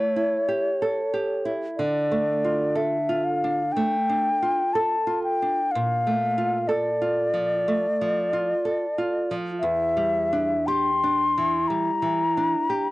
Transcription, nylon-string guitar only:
0.00 0.36 A3 soft
0.16 0.68 E4 soft
0.49 1.01 G4 soft
0.82 1.33 A4 soft
1.14 1.66 G4 soft
1.45 1.78 E4 soft
1.79 3.71 D3 soft
2.11 2.64 A3 soft
2.44 2.97 F4 soft
2.75 3.28 A4 soft
3.09 3.61 F4 soft
3.44 3.95 D4 soft
3.76 4.28 A3 soft
4.09 4.62 D4 soft
4.42 4.95 F4 soft
4.75 5.28 A4 soft
5.07 5.59 F4 soft
5.42 5.74 D4 soft
5.75 7.63 A#2 soft
6.07 6.57 A3 soft
6.38 6.89 F4 soft
6.69 7.21 A4 soft
7.02 7.53 F4 soft
7.34 7.86 F3 soft
7.68 8.20 A3 soft
8.01 8.53 F3 soft
8.33 8.85 F4 soft
8.65 9.17 A4 soft
8.98 9.50 F4 soft
9.31 9.63 F3 soft
9.63 11.66 E2 soft
9.97 10.55 G3 soft
10.33 10.90 D4 soft
10.68 11.23 G4 soft
11.04 11.57 D4 soft
11.38 11.90 E3 soft
11.70 12.22 G3 soft
12.02 12.55 E3 soft
12.37 12.89 D4 soft
12.70 12.91 G4 soft

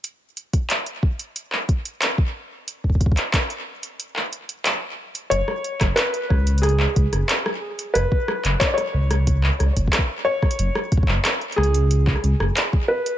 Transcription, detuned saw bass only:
5.31 5.42 F#1 medium
5.81 5.91 F#1 medium
6.30 6.87 C#2 medium
6.96 7.07 C#2 medium
7.13 7.23 F#1 medium
7.95 8.06 F#1 medium
8.45 8.55 F#1 medium
8.94 9.51 C#2 medium
9.60 9.71 C#2 medium
9.77 9.87 F#1 medium
10.59 10.70 F#1 loud
11.08 11.19 F#1 medium
11.58 12.14 C#2 medium
12.24 12.34 C#2 medium
12.40 12.51 F#1 medium

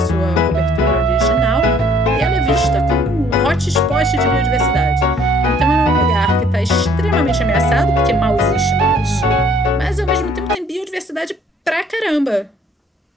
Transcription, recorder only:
0.54 0.78 E5 medium
0.80 1.75 E5 medium
1.79 2.08 E5 loud
2.06 2.23 G#5 loud
2.22 2.50 F#5 loud
2.48 2.91 F5 medium
3.91 4.15 F#5 medium
4.18 5.13 F#5 medium
5.18 5.46 F#5 loud
5.44 5.62 G#5 loud
5.60 5.88 A5 loud
5.87 6.28 B5 loud
7.27 7.56 E5 medium
7.27 7.32 F5 medium
7.54 8.53 F5 medium
8.51 8.80 F#5 loud
8.79 8.96 A5 loud
8.95 9.23 G#5 loud
9.22 9.64 F#5 loud
10.49 10.55 G#5 loud

